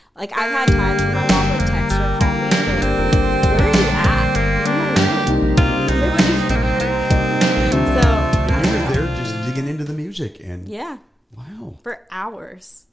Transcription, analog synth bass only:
0.68 0.91 G1 loud
0.99 1.22 G1 medium
1.30 1.52 G1 medium
1.60 1.83 F1 medium
1.91 2.13 G1 medium
2.67 2.78 F1 medium
2.82 2.94 G1 medium
2.98 3.09 F1 medium
3.13 3.36 G1 loud
3.43 3.66 G1 medium
3.74 3.97 A#1 medium
4.04 4.27 A#1 medium
4.35 4.58 G1 medium
4.96 5.08 G2 medium
5.27 5.39 C2 loud
5.42 5.54 A#1 medium
5.58 5.81 C2 loud
5.89 6.11 C2 medium
6.19 6.42 C2 medium
6.50 6.72 A#1 loud
6.80 7.03 C2 medium
7.57 7.68 A#1 medium
7.72 7.83 D2 medium
7.87 7.99 C2 medium
8.03 8.25 D2 loud
8.33 8.56 D2 loud
8.64 8.87 D2 medium
8.94 9.17 C2 medium
9.25 9.48 A2 medium
9.86 9.97 C2 medium
10.17 10.28 D2 medium
10.32 10.43 D2 medium

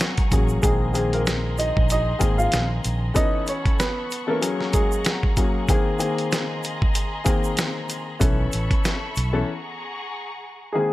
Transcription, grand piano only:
0.00 0.24 F#3 medium
0.00 0.24 A#3 medium
0.00 0.25 C#4 medium
0.00 0.25 G#4 medium
0.32 0.61 F#3 medium
0.32 0.61 A#3 medium
0.32 0.62 C#4 medium
0.32 0.62 G#4 medium
0.64 0.92 D#3 medium
0.64 0.92 A#3 medium
0.64 0.92 C4 medium
0.64 0.93 G#4 loud
0.93 2.11 D#3 medium
0.93 2.12 A#3 medium
0.93 2.12 C4 medium
0.93 2.12 G#4 loud
2.19 3.08 D#3 medium
2.19 3.08 A#3 medium
2.19 3.08 C4 medium
2.19 3.09 G#4 loud
3.14 4.03 E3 medium
3.14 4.03 B3 medium
3.14 4.03 C#4 medium
3.14 4.03 A4 medium
4.27 4.42 E3 medium
4.27 4.42 B3 medium
4.27 4.40 C#4 medium
4.27 4.42 A4 loud
4.41 5.30 F#3 medium
4.41 5.30 A#3 medium
4.41 5.30 C#4 medium
4.41 5.30 G#4 loud
5.37 5.66 F#3 medium
5.37 5.67 A#3 medium
5.37 5.67 C#4 medium
5.37 5.67 G#4 medium
5.69 5.97 D#3 medium
5.69 5.97 A#3 medium
5.69 5.98 C4 medium
5.69 5.98 G#4 loud
5.98 7.17 D#3 medium
5.98 7.17 A#3 medium
5.98 7.17 C4 medium
5.98 7.17 G#4 loud
7.24 8.13 D#3 medium
7.24 8.14 A#3 medium
7.24 8.14 C4 medium
7.24 8.14 G#4 loud
8.19 9.08 E3 medium
8.19 9.08 B3 medium
8.19 9.09 C#4 medium
8.19 9.09 A4 medium
9.32 9.47 E3 medium
9.32 9.47 B3 medium
9.32 9.47 C#4 medium
9.32 9.48 A4 loud
10.74 10.93 D#3 medium
10.74 10.93 A#3 medium
10.74 10.93 C4 medium
10.74 10.93 G#4 loud

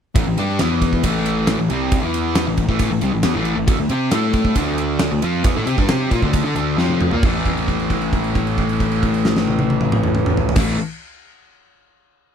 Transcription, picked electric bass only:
0.16 0.26 A1 medium
0.28 0.38 A1 medium
0.39 0.59 G2 medium
0.60 1.01 E2 medium
1.04 1.55 A1 medium
1.59 1.69 A1 medium
1.70 2.01 C2 medium
2.03 2.44 E2 medium
2.47 2.67 A1 medium
2.69 2.89 A1 medium
2.91 3.01 A1 medium
3.02 3.12 C2 medium
3.13 3.23 A1 medium
3.25 3.35 E2 medium
3.36 3.56 A1 medium
3.58 3.68 A1 medium
3.68 3.78 D2 medium
3.80 3.90 D2 medium
3.90 4.11 C3 medium
4.12 4.53 A2 medium
4.56 5.08 D2 medium
5.12 5.22 D2 medium
5.23 5.44 F2 medium
5.45 5.55 E2 medium
5.56 5.66 A2 medium
5.67 5.77 C3 medium
5.78 5.88 G2 medium
5.89 6.10 C3 medium
6.11 6.22 A#2 medium
6.23 6.44 D2 medium
6.44 6.55 D3 medium
6.55 6.77 D2 medium
6.78 7.10 F2 medium
7.12 7.23 A#2 medium
7.23 10.47 A1 medium
10.56 10.75 A1 medium

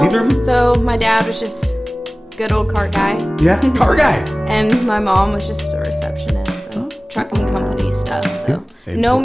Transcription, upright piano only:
0.00 2.89 E3 medium
0.00 2.90 A3 medium
0.00 2.91 B3 medium
0.00 2.93 C#4 medium
0.00 2.97 F4 medium
0.00 2.97 F#4 medium
2.94 3.82 D#3 medium
2.94 3.02 F3 soft
2.94 3.84 A#3 medium
2.98 3.86 G3 medium
2.98 3.84 D4 medium
2.98 3.85 F4 medium
3.79 7.30 E3 medium
3.79 7.31 A3 medium
3.84 7.32 C#4 medium
3.84 7.34 D4 medium
3.89 7.35 F#4 medium
7.32 8.55 G3 medium
7.32 8.55 A3 medium
7.37 8.55 B3 medium
7.37 8.55 D4 medium
7.42 8.55 F#4 medium

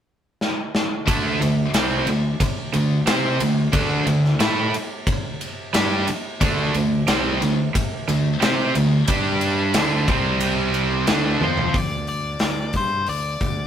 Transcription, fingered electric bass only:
1.08 1.38 D2 loud
1.41 1.71 D2 medium
1.74 2.05 C2 medium
2.07 2.38 D2 medium
2.74 3.05 D2 medium
3.08 3.38 C3 medium
3.40 3.71 D2 medium
3.74 4.05 D2 loud
4.06 4.38 D2 medium
4.40 4.71 A2 loud
5.75 6.05 G2 medium
6.08 muted fingered electric bass stroke soft
6.41 6.72 D2 medium
6.75 7.06 D2 medium
7.09 7.39 C2 medium
7.41 7.72 D2 medium
8.08 8.39 D2 medium
8.42 8.72 C3 medium
8.75 9.06 D2 medium
9.09 9.71 G2 medium
9.74 10.06 D2 medium
10.08 11.04 C2 medium
11.08 11.39 D2 medium
11.41 11.72 F2 medium
11.74 12.37 D2 medium
12.42 12.73 D2 medium
12.74 13.05 G2 medium
13.08 13.39 D2 medium
13.41 13.66 D2 medium

